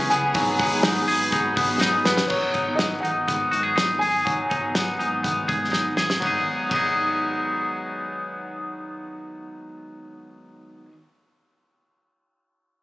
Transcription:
Already playing: string machine C#3 B3 E4, clean electric guitar E3 B3 C#4 G#4, transistor combo organ C#4 E4 G#4 B4, steel-string acoustic guitar B4
0.00 steel-string acoustic guitar B3 E4
0.10 picked electric bass C#2, clean electric guitar B3, violin section G#4, upright piano G#5, hi-hat pedal, open hi-hat
0.33 picked electric bass G#1, steel-string acoustic guitar F#3 B3 D#4 G#4, clean electric guitar F#3, string machine G#3 F#4 B4, transistor combo organ D#4 F#4 G#4 B4, kick, hi-hat pedal, open hi-hat
0.59 clean electric guitar B3, kick, hi-hat pedal, open hi-hat
0.71 steel-string acoustic guitar F#3 B3 D#4 G#4
0.83 picked electric bass G#1, clean electric guitar D#4, snare, hi-hat pedal, open hi-hat
0.95 steel-string acoustic guitar F#3 B3 D#4 G#4
1.07 picked electric bass G#1, clean electric guitar G#4, hi-hat pedal, open hi-hat
1.31 picked electric bass G#1, steel-string acoustic guitar F#3 B3 D#4 G#4, clean electric guitar D#4, kick, hi-hat pedal, open hi-hat
1.56 picked electric bass G#1, clean electric guitar B3, kick, hi-hat pedal, open hi-hat
1.67 steel-string acoustic guitar F#3 B3 D#4 G#4
1.81 picked electric bass G#1, clean electric guitar D#4, snare
1.92 steel-string acoustic guitar F#3 B3 D#4 G#4
2.04 picked electric bass G#1, clean electric guitar B3, upright piano B4, snare
2.17 snare
2.27 picked electric bass G#1, clean electric guitar F#3, steel-string acoustic guitar F#3 B3 D#4, upright piano C#5, kick, crash
2.32 steel-string acoustic guitar G#4
2.54 picked electric bass G#1, clean electric guitar D#4, kick, closed hi-hat
2.66 steel-string acoustic guitar F#3 B3 D#4 G#4
2.75 clean electric guitar B3, upright piano D#5, snare, closed hi-hat
2.80 picked electric bass G#1
3.00 steel-string acoustic guitar G#2 D#3, clean electric guitar D#4, upright piano F#5
3.04 picked electric bass G#1, steel-string acoustic guitar F#3 B3 D#4 G#4, closed hi-hat
3.28 picked electric bass G#1, steel-string acoustic guitar G#2 D#3 F#3 B3 D#4 G#4, clean electric guitar B3, kick, closed hi-hat
3.51 steel-string acoustic guitar G#2 D#3 F#3 B3 D#4 G#4, picked electric bass G#2, clean electric guitar F#4, closed hi-hat
3.63 clean electric guitar G#4
3.76 picked electric bass G#1, clean electric guitar D#4, snare, closed hi-hat
3.99 picked electric bass G#1, steel-string acoustic guitar F#3 B3, clean electric guitar G#4, upright piano G#5, open hi-hat
4.03 steel-string acoustic guitar D#4
4.24 picked electric bass G#1, steel-string acoustic guitar F#3 B3 D#4 G#4, clean electric guitar F#3, kick, closed hi-hat
4.50 picked electric bass G#1, clean electric guitar D#4, kick, closed hi-hat
4.63 steel-string acoustic guitar F#3 B3 D#4 G#4
4.75 picked electric bass G#1, clean electric guitar B3, snare, closed hi-hat
4.99 picked electric bass G#1, steel-string acoustic guitar G#2 D#3 F#3 B3 D#4 G#4, clean electric guitar D#4, closed hi-hat
5.23 picked electric bass G#1, steel-string acoustic guitar G#2 D#3 F#3 B3 D#4 G#4, clean electric guitar B3, kick, closed hi-hat
5.48 steel-string acoustic guitar G#2 D#3 F#3 B3 D#4 G#4, picked electric bass G#2, clean electric guitar G#4, kick, closed hi-hat
5.71 picked electric bass G#1, clean electric guitar D#4, snare
5.97 picked electric bass G#1, steel-string acoustic guitar F#3 B3 D#4 G#4, clean electric guitar G#4, snare
6.10 snare
6.20 picked electric bass G#1, steel-string acoustic guitar G#2 D#3, clean electric guitar F#3 B3, kick, ride
6.25 steel-string acoustic guitar F#3 B3, clean electric guitar D#4 G#4
6.30 steel-string acoustic guitar D#4 G#4
6.68 picked electric bass G#1, steel-string acoustic guitar G#2 D#3, clean electric guitar F#3, kick, ride
6.72 steel-string acoustic guitar F#3, clean electric guitar B3 D#4 G#4
6.76 steel-string acoustic guitar B3 D#4
6.81 steel-string acoustic guitar G#4

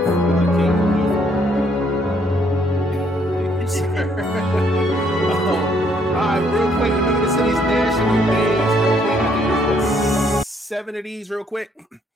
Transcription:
Already playing: violin section G#5
0.04 grand piano F2, cello section F2, viola section C#4 G#4, clarinet F4, violin section C#5
0.27 grand piano C#4
0.47 grand piano G#4 C#5
0.67 grand piano C#2, cello section C#2, viola section A4, clarinet A4, violin section F#5
0.88 grand piano C#4
1.10 grand piano F#4 C#5
1.30 grand piano C#2, clarinet G#4, viola section B4, violin section F5
1.56 grand piano C#4
1.80 grand piano F4 B4
2.03 grand piano F#2, cello section F#2, clarinet G#4, viola section A4, violin section F#5
2.29 grand piano C#3
2.52 grand piano C#4
2.77 grand piano F#4, clarinet F#4
3.04 grand piano A4
3.28 grand piano F#4
3.50 grand piano A4
3.74 grand piano F#4
3.98 grand piano C#4
4.20 grand piano F#2, double bass section F#2, french horn section F#3 C#4, viola section A3 F#4, cor anglais F#4, cello section A4, violin section A4 C#5 F#5, flute section C#6, triangle
4.24 clarinet C#4
4.41 violin section G#5
4.53 grand piano F#4 A4
4.57 violin section A5
4.74 violin section C#6
4.88 double bass section E2, viola section G#3, grand piano C#4 F#4 A4, cello section G#4, violin section B4 C#5 B5
5.19 viola section F#3, grand piano F#4 A4
5.49 double bass section D2, grand piano C#4 F#4 A4, cello section F#4, viola section F#4, violin section C#5 A5
5.82 grand piano F#4 A4, violin section C#5
6.11 double bass section E2, grand piano E2, viola section G#3, french horn section B3, cello section G#4, cor anglais G#4, violin section B4 E5 G#5, flute section E6
6.15 french horn section G#3, clarinet B3
6.43 cello section G#4, grand piano G#4 B4
6.74 double bass section C#2, viola section C#4, violin section E4 E5, grand piano E4 G#4 B4
7.06 viola section B3, grand piano G#4 B4
7.36 double bass section B1, viola section E4, grand piano E4 G#4 B4, violin section G#4 E5, cello section B4
7.68 grand piano G#4 B4
7.96 double bass section A1, grand piano A2, viola section A3 C#4, clarinet A3, cello section A4, cor anglais A4, violin section A4 E5 F#5, flute section C#6
8.00 french horn section A3 C#4
8.27 viola section F#4, grand piano A4 C#5
8.58 double bass section A2, clarinet A3, grand piano E4 A4 C#5, cello section E4, viola section E4, cor anglais A4, violin section C#5 E5 A5, flute section C#6
8.86 grand piano A4 C#5
9.03 violin section G#5
9.16 double bass section D2, grand piano D2, french horn section D4, cello section F#4, cor anglais A4, violin section D5 F#5, flute section D6
9.20 viola section A3 F#4, clarinet A3
9.34 violin section G#5
9.49 grand piano F#4 A4, violin section A5
9.67 violin section G#5
9.80 double bass section C#2, grand piano C#2, french horn section G#3 C#4, violin section G#4 C#5 F#5, cello section G#4, cor anglais G#4, flute section C#6
9.84 viola section C#4 G#4, clarinet C#4
10.14 grand piano G#4 C#5

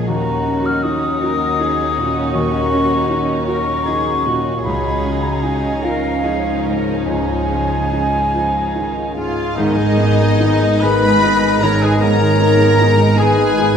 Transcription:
Already playing: harp A#2 F3 A#3 F4 G#4, grand piano F3 F4 G#4
0.06 double bass section D#2, grand piano D#2, harp D#3, french horn section F#3 C#4, viola section C#4, violin section D#4 F#4, cello section F#4, flute A#5
0.46 harp A#3, grand piano C#4
0.66 flute F6
0.83 grand piano D#4, flute D#6
1.21 harp F#4, grand piano F#4, cello section A#4
1.59 grand piano D#4, harp D#4, cello section G#4
1.96 grand piano A#2, harp C#4, cello section F#4
2.33 grand piano D#2, harp D#3, flute C#6
2.71 harp A#3, grand piano C#4
3.09 grand piano D#4
3.46 harp F#4, grand piano F#4, cello section A#4, flute C#6
3.84 harp D#4, grand piano D#4, cello section G#4
4.24 grand piano A#2, harp C#4, cello section F#4
4.63 double bass section C#2, grand piano C#2, harp C#3, viola section C#4, french horn section D#4, violin section D#4 F4, cello section G#4, flute B5
5.04 harp G#3, grand piano C#4
5.23 flute A#5
5.43 harp D#4, grand piano D#4, flute G#5
5.82 french horn section F3, harp F4, grand piano F4, cello section A#4, flute F5
6.23 harp D#4, grand piano D#4, cello section G#4
6.63 grand piano G#2, harp C#4, cello section A#4
7.06 grand piano C#2, harp C#3, cello section G#4, flute G#5
7.49 harp G#3, grand piano C#4
7.91 harp D#4, grand piano D#4
8.32 french horn section F3, harp F4, grand piano F4
8.75 french horn section D#3, grand piano D#4, harp D#4
9.15 grand piano G#2, french horn section G#3, harp C#4, oboe F4, clarinet F4, violin section F4 F5, flute G#4
9.56 double bass section G#1, cello section G#2, grand piano G#2, harp G#2, viola section D#3 B3, french horn section G#3 D#4, oboe D#4, clarinet D#4, violin section D#4 D#5, flute G#4
9.76 harp D#3, viola section G#3 D#4
9.98 viola section D#3 B3, harp B3, grand piano B3
10.19 viola section G#3 D#4, harp D#4
10.40 viola section D#3 B3, grand piano D#4, harp G#4
10.61 viola section G#3 D#4
10.81 double bass section G#1, cello section G#2, viola section D#3 B3, grand piano G#4, oboe B4, violin section B4 B5, clarinet B4, flute D#5, harp D#5
11.01 viola section G#3 D#4, harp G#5
11.22 viola section D#3 B3, grand piano D#4, harp D#5
11.41 viola section G#3 D#4
11.61 viola section D#3 B3, grand piano D#3, harp G#4, oboe A#4, clarinet A#4, violin section A#4 A#5, flute C#5
11.81 viola section G#3 D#4, harp D#4, clarinet G#4, oboe G#4, violin section G#4 G#5, flute B4
11.99 double bass section G#1, cello section G#2, grand piano G#2, harp G#2, viola section D#3 B3, clarinet A#4, oboe A#4, violin section A#4 A#5, flute C#5
12.19 harp D#3, viola section G#3 D#4
12.40 viola section D#3 B3, grand piano B3, harp B3
12.59 viola section G#3 D#4, harp D#4
12.78 viola section D#3 B3, grand piano D#4, harp G#4
12.98 viola section G#3 D#4
13.18 double bass section G#1, cello section G#2, viola section D#3 B3, violin section G#4 G#5, clarinet G#4, oboe G#4, grand piano G#4, flute B4, harp D#5
13.37 viola section G#3 D#4, harp G#5
13.57 viola section D#3 B3, grand piano D#4

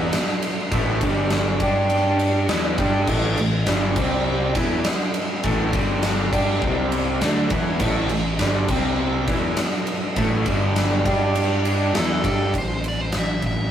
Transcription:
Already playing: picked electric bass E2, overdriven electric guitar E3 B3 E4, tonewheel organ A4 E5 C6
0.13 snare, ride
0.29 snare
0.42 ride
0.71 picked electric bass A1, overdriven electric guitar A2 E3 A3, kick, ride
1.01 picked electric bass G1, overdriven electric guitar G2 D3 G3, tonewheel organ G4 D5 D6, kick, ride
1.30 snare, ride
1.59 picked electric bass G2, overdriven electric guitar G3 D4 G4, kick, ride
1.90 ride
2.19 ride
2.49 picked electric bass E2, overdriven electric guitar E3 B3 E4, tonewheel organ A4 E5 C6, snare, ride
2.78 picked electric bass G2, overdriven electric guitar G3 D4 G4, kick, ride
3.07 picked electric bass A1, overdriven electric guitar A2 E3 A3, kick, crash
3.37 picked electric bass A1, overdriven electric guitar A2 E3, ride
3.66 picked electric bass G1, overdriven electric guitar G2 D3 G3, snare, ride
3.96 picked electric bass C2, overdriven electric guitar C3 G3 C4, tonewheel organ G4 C5, kick, crash
4.55 picked electric bass E2, overdriven electric guitar E3 B3 E4, tonewheel organ A4 E5, kick, ride
4.84 snare, ride
5.00 snare
5.14 ride
5.43 picked electric bass A1, overdriven electric guitar A2 E3 A3, kick, ride
5.73 picked electric bass G1, overdriven electric guitar G2 D3 G3, tonewheel organ G4 D5 D6, kick, ride
6.03 snare, ride
6.32 picked electric bass G2, overdriven electric guitar G3 D4 G4, tonewheel organ A4 E5 C6, kick, crash
6.61 picked electric bass C2, overdriven electric guitar C3 G3 C4, tonewheel organ G4 C5, kick
6.92 ride
7.21 picked electric bass D2, overdriven electric guitar D3 A3 D4, tonewheel organ A4 E5, snare, ride
7.50 picked electric bass E2, overdriven electric guitar E3 B3 E4, kick, ride
7.80 picked electric bass A1, overdriven electric guitar A2 E3 A3, kick, crash
8.09 picked electric bass A1, overdriven electric guitar A2 E3, ride
8.39 picked electric bass G1, overdriven electric guitar G2 D3 G3, snare, ride
8.68 picked electric bass C2, overdriven electric guitar C3 G3 C4, tonewheel organ G4 C5, kick, crash
9.27 picked electric bass E2, overdriven electric guitar E3 B3 E4, tonewheel organ A4 E5 C6, kick, ride
9.57 snare, ride
9.73 snare
9.87 ride
10.16 picked electric bass A1, overdriven electric guitar A2 E3 A3, kick, ride
10.46 picked electric bass G1, overdriven electric guitar G2 D3 G3, tonewheel organ G4 D5 D6, kick, ride
10.76 snare, ride
11.05 picked electric bass G2, overdriven electric guitar G3 D4 G4, kick, ride
11.35 ride
11.65 ride
11.93 picked electric bass E2, overdriven electric guitar E3 B3 E4, tonewheel organ A4 E5 C6, snare, ride
11.98 lead electric guitar A4
12.23 picked electric bass G2, overdriven electric guitar G3 D4 G4, lead electric guitar A4, kick, ride
12.54 picked electric bass A1, kick, ride
12.58 lead electric guitar C5
12.84 ride
12.88 lead electric guitar D5
13.01 lead electric guitar C5
13.11 picked electric bass A1, snare, ride
13.17 lead electric guitar E5
13.42 picked electric bass A1, lead electric guitar E5, kick, ride

